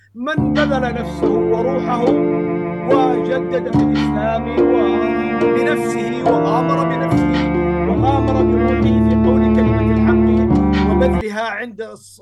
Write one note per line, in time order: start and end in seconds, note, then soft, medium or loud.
0.37 1.20 D2 soft
0.37 3.69 F3 soft
1.22 2.03 D4 soft
1.22 2.03 F4 soft
1.22 2.03 A4 soft
2.07 2.86 D4 soft
2.07 2.86 F4 soft
2.07 2.87 A4 soft
2.90 3.69 D4 soft
2.90 3.69 F4 soft
2.90 3.70 A4 soft
3.73 4.54 D2 soft
3.73 6.22 A#3 medium
4.57 5.37 D4 soft
4.57 5.37 F4 soft
4.57 5.37 A#4 soft
5.41 6.22 D4 soft
5.41 6.22 F4 soft
5.41 6.22 A#4 soft
6.25 7.13 E3 medium
6.25 7.08 D4 soft
6.25 7.08 A#4 soft
6.25 7.08 F5 soft
7.11 10.46 D2 soft
7.11 8.77 D2 soft
7.11 7.96 F3 soft
7.54 8.22 F4 soft
7.94 8.65 A2 soft
7.94 8.60 A3 medium
8.39 9.07 F4 soft
8.59 8.81 A#3 medium
8.80 9.49 A2 soft
8.80 10.49 A3 medium
9.24 9.91 F4 soft
9.66 10.33 A2 soft
10.08 10.50 F4 soft
10.49 11.21 D2 soft
10.49 11.14 G3 medium
10.92 11.21 F4 soft
11.13 11.21 F3 soft